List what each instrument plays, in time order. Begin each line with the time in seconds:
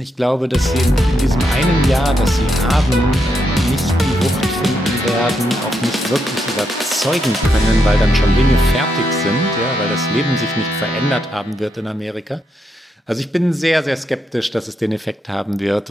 0.54 wobble bass E1, supersaw synth E3 G3 B3, synth pluck B4, kick, snare, closed hi-hat, riser
0.66 detuned saw bass E2
0.76 closed hi-hat
0.80 closed hi-hat
0.83 wobble bass F#1, closed hi-hat, shaker
0.98 synth pluck A4, kick, snare, closed hi-hat
1.19 closed hi-hat
1.30 detuned saw bass E1
1.41 distorted electric guitar E3 B3 E4, kick, snare, closed hi-hat
1.52 shaker
1.62 detuned saw bass G1, synth pluck A4, closed hi-hat
1.73 distorted electric guitar E3 B3 E4
1.84 kick, snare, closed hi-hat
1.95 shaker
2.06 detuned saw bass G1, closed hi-hat
2.17 closed hi-hat
2.27 wobble bass E1, synth pluck A4, kick, snare, closed hi-hat, shaker
2.38 detuned saw bass E1
2.49 closed hi-hat
2.52 closed hi-hat
2.56 closed hi-hat, shaker
2.70 detuned saw bass B1, kick, snare, closed hi-hat
2.81 wobble bass B1
2.92 synth pluck B4, closed hi-hat
3.03 detuned saw bass G1
3.13 distorted electric guitar E3 B3 E4, kick, snare, closed hi-hat
3.25 detuned saw bass G1
3.35 closed hi-hat
3.46 distorted electric guitar E3 B3 E4
3.57 kick, snare, closed hi-hat
3.68 wobble bass E1, shaker
3.78 closed hi-hat, shaker
3.89 detuned saw bass E2, closed hi-hat
4.00 wobble bass F#1, supersaw synth F#3 A3 C4, synth pluck A4, kick, snare, closed hi-hat
4.11 detuned saw bass F#2
4.21 snare, closed hi-hat
4.25 closed hi-hat
4.29 wobble bass G1, closed hi-hat, shaker
4.43 synth pluck F#4, kick, snare, closed hi-hat
4.65 snare, closed hi-hat
4.76 detuned saw bass F#1
4.86 distorted electric guitar F#3 C4 F#4, kick, snare, closed hi-hat
4.97 shaker
5.08 detuned saw bass A1, synth pluck F#4, snare, closed hi-hat
5.19 distorted electric guitar F#3 C4 F#4
5.29 kick, snare, closed hi-hat
5.40 shaker
5.51 detuned saw bass A1, snare, closed hi-hat
5.62 closed hi-hat
5.73 wobble bass F#1, kick, snare, closed hi-hat, shaker
5.83 wobble bass F#1, snare
5.94 snare, closed hi-hat
5.98 closed hi-hat
6.01 snare, closed hi-hat, shaker
6.16 wobble bass E1, kick, snare, closed hi-hat
6.27 wobble bass C2, snare
6.37 snare, closed hi-hat
6.48 wobble bass C2, snare
6.59 kick, snare, closed hi-hat
6.70 wobble bass F#1, snare
6.80 snare, closed hi-hat
6.91 wobble bass F#1, snare
7.02 kick, snare, closed hi-hat
7.13 wobble bass C2, snare, shaker
7.24 snare, closed hi-hat, shaker
7.35 snare, closed hi-hat
7.45 wobble bass E1, distorted electric guitar E3 B3 E4, supersaw synth E3 B3 G4 E5 B5, synth pluck G4, kick, crash